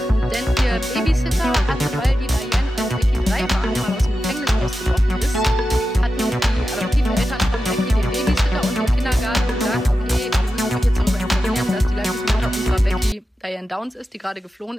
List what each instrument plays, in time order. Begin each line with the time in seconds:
Already playing: string machine B3 F#4 C#5
0.09 acid bass A3, kick
0.22 acid bass B2
0.34 open hi-hat
0.47 acid bass B1
0.58 kick, clap
0.71 acid bass F#3
0.83 open hi-hat
0.95 acid bass A3
1.07 acid bass B2, kick
1.31 acid bass F#3, kick, open hi-hat
1.44 acid bass B3
1.55 acid bass F#3, kick, clap
1.68 acid bass C#3, cross-stick
1.80 acid bass D3, open hi-hat
1.93 acid bass D3
2.04 acid bass B2, string machine F#5, kick, closed hi-hat
2.29 acid bass B1, open hi-hat
2.42 closed hi-hat
2.53 acid bass F#3, kick, clap, closed hi-hat
2.78 acid bass A3, open hi-hat
2.90 acid bass B2, closed hi-hat
3.02 kick, closed hi-hat
3.15 acid bass B1, closed hi-hat
3.26 kick, open hi-hat, low conga
3.39 acid bass F#3, closed hi-hat
3.50 kick, clap, closed hi-hat, low conga
3.64 acid bass A3, cross-stick
3.75 acid bass B2, open hi-hat
3.88 low conga
4.00 acid bass B1, kick, closed hi-hat
4.24 acid bass F#3, open hi-hat
4.37 closed hi-hat
4.48 acid bass A3, kick, clap, closed hi-hat
4.61 acid bass B2
4.73 open hi-hat
4.86 acid bass B1, closed hi-hat
4.97 kick, closed hi-hat
5.10 acid bass F#3, closed hi-hat
5.22 kick, open hi-hat
5.34 acid bass A3, digital synth lead A4, closed hi-hat
5.46 acid bass B2, kick, clap, closed hi-hat
5.59 cross-stick
5.70 acid bass B1, open hi-hat
5.95 acid bass F#3, string machine D5, kick, closed hi-hat
6.19 acid bass A3, open hi-hat
6.32 acid bass B2, closed hi-hat
6.43 kick, clap, closed hi-hat
6.56 acid bass B1
6.68 open hi-hat
6.81 acid bass F#3, closed hi-hat
6.92 kick, closed hi-hat
7.05 acid bass A3, closed hi-hat
7.17 acid bass B2, kick, open hi-hat, low conga
7.29 closed hi-hat
7.41 acid bass B1, kick, clap, closed hi-hat, low conga
7.54 cross-stick
7.65 acid bass F#3, open hi-hat
7.78 low conga
7.90 acid bass A3, kick, closed hi-hat
8.03 acid bass B2, closed hi-hat
8.14 open hi-hat
8.27 acid bass B1, cross-stick, closed hi-hat, low conga
8.38 kick, clap, closed hi-hat
8.51 acid bass F#3
8.63 open hi-hat, low conga
8.76 acid bass A3, closed hi-hat
8.87 acid bass B2, kick, closed hi-hat, swell
9.00 closed hi-hat
9.12 acid bass B1, kick, open hi-hat
9.25 closed hi-hat
9.36 acid bass F#3, kick, clap, closed hi-hat, low conga
9.49 cross-stick, closed hi-hat
9.61 acid bass A3, open hi-hat
9.73 acid bass B2
9.85 acid bass B2, string machine F#5, kick, closed hi-hat, cabasa
10.09 acid bass B1, open hi-hat, cabasa
10.22 closed hi-hat, cabasa
10.33 acid bass F#3, kick, clap, closed hi-hat, cabasa
10.47 cabasa
10.58 acid bass A3, open hi-hat, cabasa
10.71 acid bass B2, closed hi-hat, cabasa
10.83 kick, closed hi-hat, cabasa
10.95 acid bass B1, closed hi-hat
11.07 kick, open hi-hat, low conga, cabasa
11.20 acid bass F#3, closed hi-hat, cabasa
11.31 kick, clap, closed hi-hat, low conga, cabasa
11.44 acid bass A3, cross-stick, cabasa
11.56 acid bass B2, open hi-hat, cabasa
11.69 low conga, cabasa
11.80 acid bass B1, kick, closed hi-hat, cabasa
12.04 acid bass F#3, open hi-hat, cabasa
12.18 cabasa
12.29 acid bass A3, kick, clap, closed hi-hat, cabasa
12.42 acid bass B2, cabasa
12.53 open hi-hat, cabasa
12.66 acid bass B1, closed hi-hat, cabasa
12.78 kick, closed hi-hat, cabasa
12.90 acid bass F#3, closed hi-hat
13.02 kick, open hi-hat, cabasa